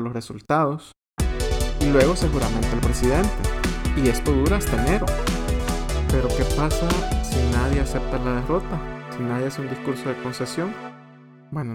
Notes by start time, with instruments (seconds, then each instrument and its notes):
1.18 808-style bass D1, synth keys D3 B3 E4 F#4, supersaw synth B3 F#4 A4 D5 E5, kick, closed hi-hat
1.40 808-style bass D1, supersaw synth B3 F#4 A4 D5 A5, closed hi-hat
1.51 808-style bass D1, supersaw synth B3 F#4 A4 D5 F#5
1.60 808-style bass D1, supersaw synth B3 F#4 A4 D5 A5, closed hi-hat
1.81 808-style bass D1, supersaw synth B3 F#4 A4 D5 E5, closed hi-hat
2.01 808-style bass D1, supersaw synth B3 F#4 A4 D5 F#5, snare, closed hi-hat
2.21 808-style bass D1, synth keys D3 B3 E4 F#4, supersaw synth B3 F#4 A4 D5 E5, kick, closed hi-hat
2.33 808-style bass D1, supersaw synth B3 F#4 A4 D5 F#5
2.42 808-style bass D1, supersaw synth B3 F#4 A4 D5 F#5, snare, closed hi-hat
2.62 808-style bass D1, synth keys D3 B3 E4 F#4, supersaw synth B3 F#4 A4 D5 E5, closed hi-hat
2.81 808-style bass D1, synth keys D3 B3 E4, supersaw synth B3 F#4 A4 D5 E5, kick, closed hi-hat
2.85 synth keys F#4
3.03 808-style bass D1, supersaw synth B3 F#4 A4 D5 A5, closed hi-hat
3.14 808-style bass D1, supersaw synth B3 F#4 A4 D5 F#5
3.24 808-style bass D1, supersaw synth B3 F#4 A4 D5 A5, closed hi-hat
3.44 808-style bass D1, supersaw synth B3 F#4 A4 D5 E5, closed hi-hat
3.65 808-style bass D1, supersaw synth B3 F#4 A4 D5 F#5, snare, closed hi-hat
3.84 808-style bass D1, synth keys D3 B3 E4 F#4, supersaw synth B3 F#4 A4 D5 E5, kick, closed hi-hat
3.96 808-style bass D1, supersaw synth B3 F#4 A4 D5 F#5
4.05 808-style bass D1, supersaw synth B3 F#4 A4 D5 F#5, closed hi-hat
4.25 808-style bass D2, synth keys D3 B3 E4 F#4, supersaw synth B3 F#4 A4 D5 E5, kick, closed hi-hat
4.44 808-style bass D1, synth keys D3 B3 F#4, supersaw synth B3 E4 G#4 D5 E5, kick, closed hi-hat
4.48 synth keys G#4
4.67 808-style bass D1, supersaw synth B3 E4 G#4 D5 G#5, closed hi-hat
4.78 808-style bass D1, supersaw synth B3 E4 G#4 D5 F#5, synth pluck F#5
4.87 808-style bass D1, supersaw synth B3 E4 G#4 D5 G#5, closed hi-hat
5.08 808-style bass D1, supersaw synth B3 E4 G#4 D5 E5, synth pluck D5, closed hi-hat
5.19 synth pluck B4
5.28 808-style bass D1, supersaw synth B3 E4 G#4 D5 F#5, snare, closed hi-hat
5.47 808-style bass D1, synth keys D3 B3 F#4 G#4, supersaw synth B3 G#4 D5, synth pluck B4, kick, closed hi-hat
5.59 808-style bass D1, supersaw synth B3 E4 G#4 D5 F#5, synth pluck B4
5.69 808-style bass D1, supersaw synth B3 E4 G#4 D5 F#5, snare, closed hi-hat
5.88 808-style bass D2, synth keys D3 B3 F#4 G#4, supersaw synth B3 E4 G#4 D5 E5, closed hi-hat
6.08 808-style bass D1, synth keys D3 A3 G4, supersaw synth A3 E4 G4 D5 E5, kick, closed hi-hat
6.12 synth keys B4
6.21 synth pluck B4
6.30 808-style bass D1, supersaw synth A3 E4 G4 D5 G5, closed hi-hat
6.41 808-style bass D1, supersaw synth A3 E4 G4 D5 F#5
6.50 808-style bass D1, supersaw synth A3 E4 G4 D5 G5, closed hi-hat
6.71 808-style bass D1, supersaw synth A3 E4 G4 D5 E5, synth pluck E5, closed hi-hat
6.91 808-style bass D1, supersaw synth A3 E4 G4 D5 F#5, snare, closed hi-hat
7.02 synth pluck F#5
7.11 808-style bass D1, synth keys D3 A3 G4 B4, supersaw synth A3 E4 G4 D5 F#5, kick, closed hi-hat
7.32 808-style bass D2, supersaw synth A3 E4 G4 D5 E5, closed hi-hat
7.51 808-style bass D2, synth keys D3 A3 G4 B4, supersaw synth A3 E4 G4 D5 E5, kick, open hi-hat
7.70 808-style bass D1, synth keys D3 B3, supersaw synth B3 F#4 A4 D5 E5, kick, floor tom
7.74 synth keys F#4 E5